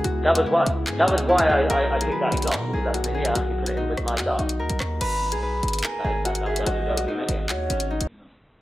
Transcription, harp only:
0.00 0.52 D#4 medium
0.00 0.87 G#4 medium
0.00 1.34 A#4 medium
0.04 0.35 F#4 loud
0.35 2.79 F#4 medium
0.46 1.14 E4 medium
0.87 1.49 G#4 medium
1.08 1.35 D#4 medium
1.29 3.83 E4 medium
1.49 2.01 G#4 medium
1.70 2.18 A#4 loud
2.01 2.73 G#4 medium
2.12 2.59 B4 medium
2.53 4.59 A#4 medium
2.73 3.14 G#4 medium
2.94 3.35 F#4 medium
3.14 5.32 G#4 medium
3.35 3.66 F#4 medium
3.67 4.18 F#4 medium
3.77 4.38 D#4 medium
4.18 6.25 F#4 medium
4.39 7.08 D#4 medium
4.59 5.07 A#4 medium
5.01 5.42 B4 loud
5.32 6.04 G#4 medium
5.42 5.90 B4 medium
5.84 7.96 A#4 medium
6.04 6.46 G#4 medium
6.25 6.66 F#4 medium
6.46 8.07 G#4 medium
6.67 6.97 F#4 loud
6.98 7.49 F#4 medium
7.08 7.90 D#4 medium
7.49 8.07 F#4 loud
7.70 8.07 C#4 medium
7.90 8.07 D#4 medium

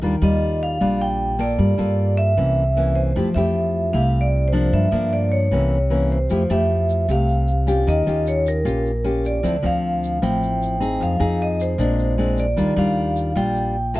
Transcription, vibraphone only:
0.23 0.59 D#5 medium
0.63 1.02 F5 loud
1.01 1.41 G5 medium
1.41 2.15 D5 medium
2.17 2.99 E5 loud
2.95 3.36 C5 medium
3.34 3.96 E5 medium
3.93 4.21 F5 medium
4.21 4.48 D5 medium
4.48 4.74 C5 medium
4.74 5.14 E5 medium
5.13 5.33 D5 medium
5.32 6.06 C#5 medium
6.12 6.52 C5 medium
6.52 7.05 E5 medium
7.11 7.91 F5 medium
7.89 8.28 D#5 medium
8.28 8.47 C#5 medium
8.48 9.21 A#4 medium
9.26 9.66 D5 medium
9.66 10.25 F5 medium
10.23 11.04 G5 loud
11.03 11.42 F5 medium
11.42 11.59 D#5 medium
11.62 12.41 C5 medium
12.40 12.79 D5 medium
12.79 13.39 F5 medium
13.37 13.91 G5 medium
13.96 14.00 E5 medium

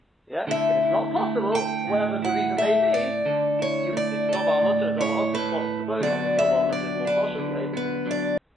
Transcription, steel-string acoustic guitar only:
0.51 1.55 E5 medium
1.55 2.24 G5 medium
2.25 2.58 F#5 medium
2.58 2.93 E5 medium
2.94 3.62 D5 medium
3.62 3.96 C#5 medium
3.97 4.28 D5 medium
4.33 5.00 D5 medium
5.01 5.34 C#5 medium
5.35 5.81 B4 medium
6.03 6.37 D5 medium
6.39 6.72 E5 medium
6.72 7.06 D5 medium
7.07 7.76 B4 medium
7.77 8.07 B4 medium
8.11 8.38 D5 medium

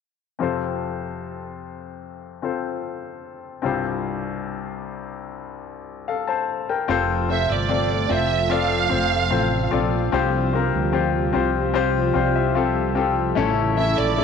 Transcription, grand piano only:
0.39 3.60 F2 soft
0.39 3.61 C3 soft
0.39 2.38 C4 soft
0.39 2.39 F4 soft
0.39 2.39 A4 soft
0.39 2.40 C5 soft
2.42 3.60 C4 soft
2.42 3.62 F4 soft
2.42 3.65 A4 soft
2.42 3.64 C5 soft
3.62 6.84 C2 soft
3.62 6.85 G2 soft
3.62 6.83 C4 soft
3.62 6.84 F4 soft
3.62 6.85 G4 soft
3.62 6.04 C5 soft
6.08 6.27 A4 soft
6.08 6.27 F5 soft
6.28 6.67 C5 soft
6.28 6.66 A5 soft
6.69 7.08 A#4 soft
6.69 7.07 G5 soft
6.88 8.06 C3 medium
6.88 7.27 C4 medium
6.88 7.27 F4 medium
6.88 7.28 A4 medium
6.88 7.28 C5 medium
7.29 7.67 C4 soft
7.29 7.68 F4 soft
7.29 7.68 A4 soft
7.29 7.68 C5 medium
7.69 8.07 C4 medium
7.69 8.08 F4 soft
7.69 8.08 A4 soft
7.69 8.08 D5 medium
8.09 8.48 C4 medium
8.09 8.48 F4 soft
8.09 8.49 A4 medium
8.09 8.49 C5 medium
8.49 8.88 C4 medium
8.49 8.88 F4 medium
8.49 8.89 A4 medium
8.49 8.90 D5 medium
8.89 9.29 C4 medium
8.89 9.29 F4 soft
8.89 9.29 A4 soft
8.89 9.30 C5 medium
9.30 9.69 C4 medium
9.30 9.70 F4 medium
9.30 9.70 A4 soft
9.30 9.70 C5 medium
9.71 10.10 C4 medium
9.71 10.10 F4 medium
9.71 10.11 A4 medium
9.71 10.11 D5 medium
10.12 11.31 G2 medium
10.12 10.51 C4 medium
10.12 10.51 F4 medium
10.12 10.52 G4 medium
10.12 10.52 C5 medium
10.53 10.91 C4 medium
10.53 10.92 F4 medium
10.53 10.92 G4 medium
10.53 10.93 A#4 medium
10.92 11.31 C4 medium
10.92 11.32 F4 medium
10.92 11.32 G4 medium
10.92 11.33 C5 medium
11.33 11.72 C4 medium
11.33 11.73 F4 medium
11.33 11.73 G4 medium
11.33 11.73 C5 medium
11.74 12.12 C4 medium
11.74 12.12 F4 medium
11.74 12.13 G4 medium
11.74 12.14 C5 medium
12.13 12.53 C4 medium
12.13 12.53 F4 medium
12.13 12.54 G4 medium
12.13 12.54 C5 medium
12.13 12.34 D5 medium
12.36 12.55 E5 medium
12.55 12.93 C4 medium
12.55 12.94 F4 medium
12.55 12.95 G4 medium
12.55 12.95 A4 medium
12.55 12.94 F5 medium
12.95 13.34 C4 medium
12.95 13.35 F4 medium
12.95 13.35 G4 medium
12.95 13.35 A4 medium
12.95 13.34 G5 medium
13.35 13.75 A3 medium
13.35 13.75 C#4 medium
13.35 13.76 E4 medium
13.35 13.76 A4 loud
13.76 14.15 A3 medium
13.76 14.16 C#4 soft
13.76 14.16 E4 soft
13.76 14.17 A4 medium
14.16 14.24 C#3 medium
14.16 14.24 A3 medium
14.16 14.24 E4 soft
14.16 14.24 A4 medium

